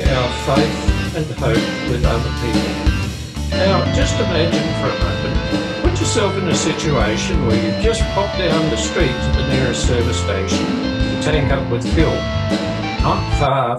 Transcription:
0.05 0.84 D2 medium
0.05 0.87 D3 medium
0.05 0.87 D4 loud
0.05 kick loud
0.05 crash medium
0.39 open hi-hat medium
0.55 snare loud
0.55 open hi-hat medium
0.87 1.03 G2 medium
0.87 1.04 G3 loud
0.87 1.04 G4 loud
0.87 kick loud
0.87 open hi-hat medium
1.04 muted picked electric bass stroke soft
1.04 muted overdriven electric guitar stroke medium
1.04 open hi-hat medium
1.38 1.53 D2 medium
1.38 1.51 D3 medium
1.38 open hi-hat medium
1.53 1.85 C3 medium
1.53 1.86 C4 medium
1.53 1.86 C5 loud
1.53 snare loud
1.53 open hi-hat medium
1.86 2.02 D2 medium
1.86 2.00 D3 medium
1.86 open hi-hat medium
2.04 2.82 D2 medium
2.04 2.85 D3 medium
2.04 2.86 D4 loud
2.04 kick medium
2.04 open hi-hat medium
2.37 open hi-hat medium
2.53 snare loud
2.53 open hi-hat medium
2.86 3.01 G2 loud
2.86 3.02 G3 loud
2.86 3.03 G4 loud
2.86 kick loud
2.86 open hi-hat medium
3.03 muted picked electric bass stroke soft
3.03 muted overdriven electric guitar stroke medium
3.03 open hi-hat medium
3.36 3.51 D2 medium
3.36 3.49 D3 medium
3.36 open hi-hat medium
3.52 3.99 F2 medium
3.52 4.01 F3 medium
3.52 4.02 F4 medium
3.52 3.86 D5 medium
3.52 snare medium
3.69 high tom medium
3.86 4.34 E5 loud
3.86 mid tom medium
3.94 floor tom medium
4.01 4.27 A1 medium
4.01 4.83 A2 medium
4.01 4.84 E3 medium
4.01 4.83 A3 medium
4.01 kick medium
4.01 crash medium
4.34 4.47 G1 medium
4.34 4.52 D5 medium
4.51 4.86 E5 medium
4.51 snare loud
4.51 open hi-hat soft
4.68 4.87 A1 medium
4.84 5.84 A2 medium
4.84 5.83 E3 medium
4.84 5.82 A3 medium
4.84 5.35 C5 medium
5.01 5.19 G2 medium
5.01 kick medium
5.01 open hi-hat soft
5.18 5.69 A1 medium
5.35 5.82 C5 medium
5.35 kick medium
5.44 snare soft
5.51 snare loud
5.51 open hi-hat soft
5.84 6.61 G1 medium
5.84 6.49 G2 medium
5.84 6.50 D3 medium
5.84 6.51 G3 medium
5.84 kick medium
6.01 6.84 A4 medium
6.01 open hi-hat soft
6.51 7.82 G2 medium
6.51 7.83 D3 medium
6.51 7.83 G3 medium
6.51 snare loud
6.51 open hi-hat soft
6.84 6.91 D2 loud
6.84 7.35 B4 medium
6.92 7.31 B1 medium
7.00 kick medium
7.00 open hi-hat soft
7.34 7.53 A4 medium
7.34 kick medium
7.42 7.49 G1 medium
7.50 7.76 G2 medium
7.50 7.83 D5 medium
7.50 snare medium
7.50 open hi-hat soft
7.83 8.35 E5 loud
7.83 kick medium
7.92 7.99 C2 medium
8.00 8.26 D2 medium
8.00 8.82 D3 medium
8.00 8.84 A3 medium
8.00 8.82 D4 medium
8.00 kick loud
8.00 open hi-hat soft
8.33 8.46 C2 medium
8.33 8.51 D5 medium
8.50 8.85 E5 medium
8.50 snare loud
8.50 open hi-hat soft
8.67 8.87 D2 medium
8.83 9.83 D3 medium
8.83 9.86 A3 medium
8.83 9.81 D4 medium
8.83 9.30 C5 medium
9.00 9.18 C3 medium
9.00 kick medium
9.00 open hi-hat soft
9.17 9.68 D2 medium
9.33 9.81 C5 medium
9.33 kick medium
9.50 snare medium
9.50 open hi-hat soft
9.83 10.49 F2 medium
9.83 10.60 F2 medium
9.83 10.50 C3 medium
9.83 10.50 F3 medium
9.83 kick medium
10.00 10.86 A4 medium
10.00 open hi-hat soft
10.50 11.81 F2 medium
10.50 11.82 C3 medium
10.50 11.83 F3 medium
10.50 snare loud
10.50 open hi-hat medium
10.83 10.90 C2 medium
10.83 11.79 C5 medium
10.93 11.31 A2 medium
11.00 kick medium
11.00 snare medium
11.33 kick medium
11.42 11.48 F2 medium
11.42 mid tom medium
11.50 11.76 F3 medium
11.50 kick medium
11.85 snare medium
11.92 11.98 E2 medium
11.92 floor tom medium
11.99 12.26 A1 medium
11.99 12.81 A2 medium
11.99 12.81 E3 medium
11.99 12.81 A3 loud
11.99 12.79 E5 medium
11.99 kick medium
11.99 open hi-hat soft
12.34 12.46 G1 medium
12.50 snare loud
12.50 open hi-hat soft
12.66 12.85 A1 medium
12.82 13.47 A2 medium
12.82 13.47 E3 medium
12.82 13.47 A3 medium
12.82 12.98 G5 medium
12.98 13.18 G2 medium
12.98 13.31 A5 loud
12.98 kick medium
12.98 open hi-hat soft
13.16 13.47 A1 medium
13.32 13.47 G5 medium
13.32 kick medium

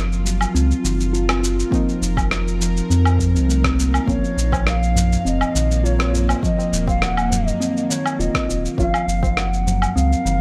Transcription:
0.00 0.46 F#1 loud
0.00 0.15 A#3 loud
0.00 2.67 F4 medium
0.12 shaker soft
0.25 0.40 F#3 medium
0.25 shaker medium
0.39 5.02 A#4 medium
0.39 low woodblock medium
0.39 shaker soft
0.54 0.73 C#2 medium
0.54 0.83 C4 loud
0.54 shaker soft
0.71 shaker soft
0.84 1.64 F#1 medium
0.84 0.93 D#3 loud
0.84 shaker medium
1.00 shaker soft
1.13 1.27 F4 loud
1.13 shaker soft
1.29 1.37 C4 medium
1.29 cross-stick medium
1.29 low woodblock medium
1.29 shaker soft
1.43 1.52 F4 medium
1.43 shaker medium
1.59 shaker soft
1.70 2.16 F3 loud
1.70 4.08 F3 medium
1.70 3.74 A#3 medium
1.70 3.75 C4 medium
1.70 3.76 D#4 loud
1.70 kick loud
1.70 shaker soft
1.81 5.03 D#4 medium
1.85 4.08 C4 medium
1.85 shaker soft
2.01 2.81 F1 loud
2.01 shaker medium
2.17 kick loud
2.17 low woodblock medium
2.17 shaker soft
2.31 cross-stick medium
2.31 shaker soft
2.48 shaker soft
2.61 2.75 F3 medium
2.61 shaker medium
2.77 6.43 F5 medium
2.77 shaker soft
2.90 3.36 F2 medium
2.90 3.04 C4 loud
2.90 shaker soft
3.05 low woodblock medium
3.05 shaker soft
3.19 3.33 F3 loud
3.19 kick medium
3.19 shaker medium
3.35 3.99 C2 loud
3.35 3.43 C4 medium
3.35 shaker soft
3.49 3.63 A3 medium
3.49 shaker soft
3.64 3.77 C4 loud
3.64 kick loud
3.64 cross-stick medium
3.64 shaker soft
3.78 3.92 A#3 medium
3.78 shaker medium
3.94 low woodblock medium
3.94 shaker soft
4.07 4.17 A#1 loud
4.07 6.43 A#2 medium
4.07 4.51 F3 loud
4.07 4.20 A#3 medium
4.07 4.21 C4 medium
4.07 4.21 C#4 medium
4.07 4.69 C#5 loud
4.07 kick loud
4.07 shaker soft
4.24 shaker soft
4.35 5.16 A#1 loud
4.35 9.73 A#3 medium
4.35 shaker medium
4.52 4.66 F3 medium
4.52 kick loud
4.52 tabla na medium
4.52 tabla tin medium
4.52 low woodblock medium
4.52 shaker soft
4.67 5.25 F5 loud
4.67 cross-stick medium
4.67 shaker soft
4.83 shaker soft
4.93 5.11 F3 medium
4.93 6.43 C#5 medium
4.93 tabla tin soft
4.93 tabla ge loud
4.93 shaker medium
5.12 shaker soft
5.25 5.44 F1 medium
5.25 5.53 C4 loud
5.25 5.86 D#5 loud
5.25 shaker soft
5.41 low woodblock medium
5.41 shaker soft
5.55 6.34 A#1 medium
5.55 5.64 D#3 loud
5.55 tabla tin soft
5.55 shaker medium
5.71 shaker soft
5.84 5.98 F4 medium
5.84 6.29 C#5 medium
5.84 shaker soft
5.99 6.07 C4 medium
5.99 cross-stick medium
5.99 tabla na medium
5.99 shaker soft
6.13 6.22 F4 medium
6.13 tabla ge medium
6.13 shaker medium
6.29 tabla na medium
6.29 low woodblock medium
6.29 shaker soft
6.43 8.78 D#3 medium
6.43 6.86 F3 loud
6.43 8.76 F3 loud
6.43 6.85 D#5 loud
6.43 kick loud
6.43 shaker soft
6.59 tabla na medium
6.59 shaker soft
6.72 7.52 D#1 loud
6.72 shaker medium
6.87 7.01 F3 medium
6.87 7.04 F5 loud
6.87 kick loud
6.87 tabla na medium
6.87 tabla tin medium
6.87 shaker soft
7.02 7.48 F#5 loud
7.02 cross-stick medium
7.02 shaker soft
7.17 low woodblock medium
7.17 shaker soft
7.30 7.46 F#3 medium
7.30 tabla tin soft
7.30 tabla ge medium
7.30 shaker medium
7.47 7.92 D#5 loud
7.47 shaker soft
7.60 7.89 C4 loud
7.60 shaker soft
7.77 shaker soft
7.90 7.99 D#3 loud
7.90 8.21 C#5 loud
7.90 shaker medium
8.06 low woodblock medium
8.06 shaker soft
8.19 8.29 D#1 medium
8.19 8.33 F4 loud
8.19 8.64 D#5 loud
8.19 shaker soft
8.35 8.43 C4 medium
8.35 kick medium
8.35 cross-stick medium
8.35 shaker soft
8.48 8.67 D#1 medium
8.48 8.58 F4 medium
8.48 tabla tin soft
8.48 shaker medium
8.65 shaker soft
8.77 8.88 F#1 medium
8.77 9.21 F3 loud
8.77 8.91 A#3 medium
8.77 8.91 C#4 medium
8.77 8.92 F4 loud
8.77 9.39 F5 loud
8.77 kick loud
8.77 shaker soft
8.94 low woodblock medium
8.94 shaker soft
9.07 9.87 F#1 loud
9.07 shaker medium
9.23 9.36 F3 medium
9.23 kick loud
9.23 tabla na medium
9.23 tabla tin medium
9.23 shaker soft
9.30 10.41 A#4 medium
9.37 9.98 F#5 loud
9.37 cross-stick medium
9.37 shaker soft
9.54 shaker soft
9.66 9.81 F#3 medium
9.66 tabla tin medium
9.66 tabla ge medium
9.66 shaker medium
9.82 low woodblock medium
9.82 shaker soft
9.96 10.14 C#2 medium
9.96 10.24 C4 loud
9.96 10.41 F5 loud
9.96 shaker soft
10.13 shaker soft
10.25 10.41 F#1 medium
10.25 10.34 D#3 loud
10.25 tabla tin soft
10.25 shaker medium

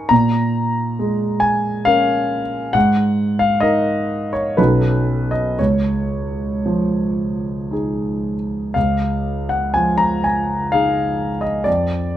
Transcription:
0.00 0.13 G#3 soft
0.00 0.13 D#4 soft
0.00 0.13 A#4 soft
0.00 0.12 G#5 medium
0.00 0.10 C#6 medium
0.09 2.71 A#2 soft
0.09 1.42 A#5 medium
0.99 2.40 G#3 soft
1.40 1.85 G#5 medium
1.85 2.71 C#4 soft
1.85 2.71 A#4 soft
1.85 2.74 F5 medium
2.73 4.54 G#2 soft
2.73 3.40 F#5 medium
3.39 3.63 F5 medium
3.60 4.53 D#4 soft
3.60 4.53 A#4 soft
3.60 4.32 D#5 medium
4.33 4.57 C#5 medium
4.57 5.56 B1 soft
4.57 5.55 F#3 soft
4.57 5.55 C#4 soft
4.57 5.55 D#4 soft
4.57 5.56 A4 soft
4.57 5.32 B4 medium
5.31 5.58 D#5 medium
5.59 8.72 C#2 soft
5.59 7.71 C#5 medium
6.66 8.36 F3 soft
7.71 8.72 D#4 soft
7.71 8.73 G#4 soft
8.74 11.63 C#2 soft
8.74 9.50 F5 medium
9.49 9.75 F#5 medium
9.74 11.30 F3 soft
9.74 9.99 G#5 medium
9.98 10.23 A#5 medium
10.24 10.73 G#5 medium
10.72 11.62 D#4 soft
10.72 11.63 G#4 soft
10.72 11.43 F5 medium
11.41 11.65 D#5 medium
11.64 12.16 F2 soft
11.64 12.16 D5 medium

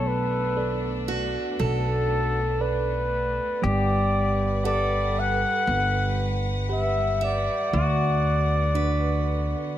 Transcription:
0.00 1.34 B1 medium
0.00 3.58 A3 medium
0.00 3.57 B3 medium
0.00 3.58 B3 medium
0.00 3.58 D4 medium
0.00 3.76 A4 loud
0.08 1.09 B4 medium
0.57 1.56 A4 soft
0.57 1.56 B4 soft
0.57 1.56 D5 soft
1.08 2.39 F#4 medium
1.59 3.38 B1 medium
1.59 2.91 A4 soft
1.59 2.63 A4 medium
2.61 3.60 A4 soft
2.61 3.60 B4 soft
2.61 3.66 B4 medium
2.61 3.60 D5 medium
3.61 5.42 G1 medium
3.61 7.67 G3 medium
3.61 7.68 G3 medium
3.61 7.68 G4 medium
3.61 7.67 B4 medium
3.61 4.65 D5 loud
3.61 9.77 F#5 medium
4.64 5.64 G4 soft
4.64 5.97 A4 medium
4.64 5.64 B4 soft
4.64 5.21 D5 loud
4.64 5.64 F#5 soft
5.19 6.44 F#5 loud
5.67 7.47 G1 medium
6.69 7.69 G4 soft
6.69 7.69 B4 soft
6.69 7.25 E5 medium
6.69 7.69 F#5 soft
7.21 9.77 D5 medium
7.21 8.19 E5 medium
7.73 9.53 D2 medium
7.73 9.77 D3 medium
7.73 9.77 B3 medium
7.73 9.77 F#4 medium
8.74 9.74 D4 soft
8.74 9.75 F#4 soft
8.74 9.75 B4 soft
8.74 9.77 B4 soft

